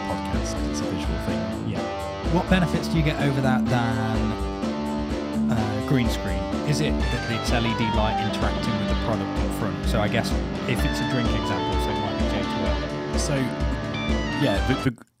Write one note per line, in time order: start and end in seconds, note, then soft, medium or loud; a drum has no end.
0.00 0.31 G2 medium
0.00 0.32 G3 medium
0.00 0.33 D4 loud
0.00 0.33 G4 loud
0.08 floor tom medium
0.08 shaker medium
0.33 0.56 A1 loud
0.33 0.56 A2 medium
0.33 0.57 E3 medium
0.33 0.56 A3 medium
0.33 kick loud
0.33 snare loud
0.33 floor tom medium
0.33 shaker medium
0.56 1.02 D2 medium
0.56 1.03 D3 medium
0.56 1.04 A3 medium
0.56 1.05 D4 loud
0.56 kick medium
0.56 floor tom medium
0.56 shaker loud
0.69 shaker soft
0.81 snare loud
0.81 floor tom medium
0.81 shaker medium
1.04 1.27 A1 medium
1.04 1.26 A2 medium
1.04 1.27 E3 loud
1.04 1.27 A3 loud
1.04 kick loud
1.04 floor tom medium
1.04 shaker medium
1.18 shaker soft
1.27 1.51 A1 medium
1.27 1.51 A2 medium
1.27 1.51 E3 medium
1.27 1.52 A3 loud
1.27 snare loud
1.27 floor tom medium
1.27 shaker medium
1.52 1.75 A1 medium
1.52 1.72 A2 medium
1.52 1.72 E3 medium
1.52 floor tom medium
1.52 shaker medium
1.75 2.21 G2 medium
1.75 2.23 G3 medium
1.75 2.23 D4 medium
1.75 2.24 G4 medium
1.75 snare loud
1.75 floor tom medium
1.75 shaker medium
1.99 floor tom medium
1.99 shaker medium
2.23 2.47 A1 loud
2.23 2.46 A2 medium
2.23 2.47 E3 loud
2.23 2.47 A3 loud
2.23 kick loud
2.23 snare loud
2.23 floor tom medium
2.23 shaker medium
2.47 2.92 D2 medium
2.47 2.94 D3 medium
2.47 2.95 A3 medium
2.47 2.95 D4 loud
2.47 kick medium
2.47 floor tom medium
2.47 shaker medium
2.61 shaker soft
2.71 snare loud
2.71 floor tom medium
2.71 shaker medium
2.95 3.18 A1 medium
2.95 3.18 A2 medium
2.95 3.19 E3 medium
2.95 3.18 A3 medium
2.95 kick loud
2.95 floor tom medium
3.08 shaker soft
3.18 3.42 D2 medium
3.18 3.42 D3 loud
3.18 3.43 A3 loud
3.18 3.43 D4 loud
3.18 snare loud
3.18 floor tom medium
3.18 shaker medium
3.43 3.66 D2 medium
3.43 3.63 D3 medium
3.43 3.63 A3 medium
3.43 floor tom medium
3.43 shaker medium
3.66 4.12 C3 loud
3.66 4.14 C4 medium
3.66 4.14 G4 medium
3.66 4.14 C5 loud
3.66 snare loud
3.66 floor tom medium
3.66 shaker medium
3.91 floor tom medium
3.91 shaker medium
4.14 4.59 G2 loud
4.14 4.62 G3 loud
4.14 4.62 D4 loud
4.14 4.62 G4 loud
4.14 kick loud
4.14 snare loud
4.14 floor tom medium
4.14 shaker medium
4.38 kick medium
4.38 floor tom medium
4.38 shaker medium
4.52 shaker soft
4.62 5.07 D2 medium
4.62 5.08 D3 medium
4.62 5.08 A3 medium
4.62 5.09 D4 loud
4.62 snare loud
4.62 floor tom medium
4.62 shaker medium
4.86 floor tom medium
4.86 shaker loud
4.98 kick medium
5.09 5.32 D2 medium
5.09 5.32 D3 medium
5.09 5.32 A3 medium
5.09 5.33 D4 loud
5.09 kick medium
5.09 snare loud
5.09 floor tom medium
5.09 shaker medium
5.33 5.56 D2 medium
5.33 5.53 D3 medium
5.33 5.56 A3 medium
5.33 floor tom medium
5.33 shaker loud
5.46 shaker soft
5.56 6.02 C3 medium
5.56 6.03 C4 medium
5.56 6.04 G4 loud
5.56 6.05 C5 loud
5.56 snare loud
5.56 floor tom medium
5.56 shaker medium
5.80 floor tom medium
5.80 shaker medium
6.03 6.50 G2 loud
6.03 6.51 G3 loud
6.03 6.51 D4 loud
6.03 6.52 G4 loud
6.03 kick loud
6.03 snare loud
6.03 floor tom medium
6.03 shaker medium
6.27 kick medium
6.27 floor tom medium
6.27 shaker medium
6.51 7.01 D2 medium
6.51 6.99 D3 medium
6.51 6.99 A3 loud
6.51 6.99 D4 loud
6.51 snare loud
6.51 floor tom medium
6.51 shaker medium
6.77 floor tom medium
6.77 shaker medium
6.88 kick medium
6.98 7.42 G1 loud
6.98 8.63 G2 medium
6.98 8.64 D3 loud
6.98 kick loud
6.98 crash loud
7.02 8.63 G3 loud
7.02 7.17 A5 loud
7.17 7.33 G5 medium
7.22 ride medium
7.33 7.48 E5 medium
7.47 7.90 B1 medium
7.47 7.64 D5 loud
7.47 kick loud
7.47 snare loud
7.47 ride loud
7.66 7.82 B4 medium
7.66 ride medium
7.82 7.97 A#4 loud
7.94 8.37 D2 loud
7.94 8.11 A4 medium
7.94 kick loud
7.94 ride loud
8.11 8.26 G4 medium
8.18 ride medium
8.29 8.43 E4 medium
8.41 8.84 D2 medium
8.41 8.56 D4 medium
8.41 kick loud
8.41 snare loud
8.41 ride loud
8.58 9.03 D4 loud
8.64 8.88 G2 medium
8.64 8.88 D3 medium
8.64 8.87 G3 loud
8.64 ride medium
8.88 9.31 G1 loud
8.88 10.53 G2 medium
8.88 10.54 D3 loud
8.88 kick loud
8.88 ride loud
8.93 10.53 G3 loud
9.13 ride medium
9.36 9.79 G1 medium
9.36 kick loud
9.36 snare loud
9.36 ride loud
9.60 ride medium
9.83 10.25 B1 loud
9.83 kick loud
9.83 ride loud
10.07 ride medium
10.30 10.73 F1 medium
10.30 kick loud
10.30 snare loud
10.30 ride loud
10.54 10.78 G2 medium
10.54 10.75 D3 medium
10.54 10.76 G3 loud
10.54 ride medium
10.76 11.20 F#1 loud
10.76 12.41 D3 medium
10.76 12.42 A3 loud
10.76 10.94 A5 loud
10.76 kick loud
10.76 ride loud
10.80 12.41 D4 loud
10.96 11.10 A5 medium
11.02 ride medium
11.11 11.26 E5 medium
11.25 11.67 A1 loud
11.25 11.41 D5 loud
11.25 kick loud
11.25 snare loud
11.25 ride loud
11.43 11.58 B4 loud
11.50 ride medium
11.58 11.72 A4 medium
11.72 12.14 C2 loud
11.72 11.88 A4 medium
11.72 kick loud
11.72 ride loud
11.90 12.04 A4 loud
11.96 ride medium
12.07 12.21 E4 loud
12.19 12.61 C2 medium
12.19 12.36 D4 medium
12.19 kick loud
12.19 snare loud
12.19 ride loud
12.37 12.82 D4 loud
12.42 12.64 D3 medium
12.42 12.66 A3 medium
12.42 12.69 D4 medium
12.42 ride medium
12.65 13.08 F#1 medium
12.65 14.30 D3 medium
12.65 14.31 A3 loud
12.65 kick loud
12.65 ride loud
12.70 14.30 D4 loud
12.89 ride medium
13.13 13.56 F#1 medium
13.13 kick loud
13.13 snare loud
13.13 ride loud
13.37 ride medium
13.60 14.03 A1 loud
13.60 kick loud
13.60 ride loud
13.84 ride medium
13.94 14.12 D6 loud
14.08 14.50 A1 medium
14.08 kick loud
14.08 snare loud
14.08 ride loud
14.12 14.27 B5 loud
14.27 14.41 A#5 loud
14.31 14.55 A3 medium
14.31 14.87 D4 medium
14.31 ride medium
14.35 14.55 D3 medium
14.43 14.56 A5 medium
14.54 14.87 G1 medium
14.54 14.87 G2 medium
14.54 14.87 D3 medium
14.54 14.87 G3 loud
14.54 kick loud
14.54 crash loud
14.54 shaker loud
14.58 14.72 G5 loud
14.74 14.87 E5 loud
14.78 ride medium
14.78 shaker medium